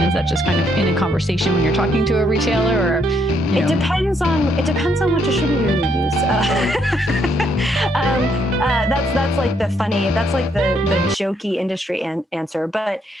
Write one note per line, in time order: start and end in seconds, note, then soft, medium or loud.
0.00 0.15 E2 medium
0.00 0.33 G5 loud
0.17 0.45 D2 medium
0.36 0.49 F5 loud
0.46 0.63 F#2 loud
0.46 0.62 D3 medium
0.46 0.62 F#3 medium
0.46 0.62 C4 medium
0.46 0.63 E4 loud
0.52 0.66 D5 medium
0.63 1.08 F#1 medium
0.63 0.99 D3 medium
0.63 0.99 F#3 medium
0.63 0.99 C4 medium
0.63 0.99 E4 medium
0.67 0.81 C5 loud
0.82 1.11 A4 loud
1.12 1.55 G1 medium
1.41 1.56 G3 medium
1.41 1.57 B3 medium
1.41 1.57 F4 medium
1.41 1.58 A4 medium
1.46 1.89 G4 loud
1.57 1.86 B1 medium
1.57 1.93 G3 medium
1.57 1.94 B3 medium
1.57 1.94 F4 medium
1.57 1.94 A4 medium
1.88 2.04 D2 medium
1.88 2.36 G4 loud
2.06 2.49 D2 medium
2.36 2.50 G3 medium
2.36 2.51 B3 medium
2.36 2.54 D4 medium
2.36 2.51 F4 loud
2.36 2.52 A4 loud
2.52 2.96 B1 medium
2.52 2.88 G3 medium
2.52 2.88 B3 medium
2.52 2.88 F4 medium
2.52 2.88 A4 medium
2.57 3.01 F4 medium
3.00 3.28 C2 medium
3.00 3.31 G4 loud
3.29 3.45 E2 medium
3.29 3.45 C3 medium
3.29 3.46 A#3 medium
3.29 3.46 D4 medium
3.29 3.46 E4 medium
3.46 3.75 G2 medium
3.46 3.82 C3 medium
3.46 3.83 A#3 medium
3.46 3.83 D4 medium
3.46 3.83 E4 medium
3.78 3.93 E2 loud
3.95 4.23 C2 medium
4.25 4.41 E2 medium
4.25 4.40 C3 medium
4.25 4.40 A#3 medium
4.25 4.41 D4 medium
4.25 4.42 E4 loud
4.42 4.85 E2 medium
4.42 4.77 C3 medium
4.42 4.77 A#3 medium
4.42 4.78 D4 medium
4.42 4.78 E4 medium
4.76 5.05 A#4 loud
4.88 5.32 G1 medium
5.08 5.22 F4 medium
5.19 5.35 G3 medium
5.19 5.35 B3 medium
5.19 5.36 F4 medium
5.19 5.37 G4 medium
5.19 5.36 A4 loud
5.35 5.64 B1 medium
5.35 5.72 G3 medium
5.35 5.72 B3 medium
5.35 5.72 F4 medium
5.35 5.73 A4 medium
5.35 5.68 A#4 medium
5.66 5.82 D2 loud
5.66 5.83 D5 loud
5.83 6.27 D2 medium
5.83 6.14 G5 medium
6.13 6.29 G3 medium
6.13 6.29 B3 medium
6.13 6.30 F4 loud
6.13 6.30 A4 loud
6.13 6.62 G5 loud
6.30 6.74 B1 medium
6.30 6.66 G3 medium
6.30 6.66 B3 medium
6.30 6.66 F4 medium
6.30 6.67 A4 medium
6.78 7.06 G1 medium
7.08 7.24 B1 medium
7.08 7.24 G3 medium
7.08 7.24 B3 medium
7.08 7.25 F4 medium
7.08 7.25 A4 medium
7.25 7.53 D2 medium
7.25 7.61 G3 medium
7.25 7.61 B3 medium
7.25 7.61 F4 medium
7.25 7.61 A4 medium
7.56 7.72 B1 medium
7.72 8.00 G1 medium
7.72 8.04 D5 medium
8.03 8.19 B1 medium
8.03 8.18 G3 medium
8.03 8.19 B3 medium
8.03 8.20 F4 medium
8.03 8.19 A4 medium
8.03 8.22 B4 medium
8.20 8.63 B1 medium
8.20 8.55 G3 medium
8.20 8.55 B3 medium
8.20 8.56 F4 medium
8.20 8.56 A4 medium
8.20 8.51 E5 loud
8.52 8.68 B4 medium
8.66 9.10 C2 medium
8.66 9.14 E5 loud
8.96 9.12 C4 medium
8.96 9.13 E4 medium
8.96 9.14 A#4 medium
8.96 9.14 D5 medium
9.14 9.43 E2 medium
9.14 9.50 C4 medium
9.14 9.50 E4 medium
9.14 9.50 A#4 medium
9.14 9.50 D5 medium
9.44 9.60 G2 medium
9.62 10.05 G2 medium
9.92 10.08 C4 medium
9.92 10.08 E4 medium
9.92 10.09 A#4 medium
9.92 10.09 D5 loud
10.09 10.52 E2 medium
10.09 10.45 C4 medium
10.09 10.45 E4 medium
10.09 10.45 A#4 medium
10.09 10.45 D5 medium
10.56 10.84 C2 medium
10.56 10.73 C5 loud
10.76 10.89 G4 medium
10.86 11.02 E2 medium
10.86 11.02 C4 medium
10.86 11.03 E4 medium
10.86 11.04 A#4 medium
10.86 11.03 D5 loud
10.91 11.05 C5 loud
11.03 11.14 G2 medium
11.03 11.14 C4 medium
11.03 11.14 E4 medium
11.03 11.14 A#4 medium
11.03 11.14 D5 medium
11.07 11.14 G4 medium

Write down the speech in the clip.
Is that just kind of in a conversation when you're talking to a retailer or you it know depends on it depends on what distributor you use. Uh, um, uh, that's that's like the funny that's like the the jokey industry an- answer, but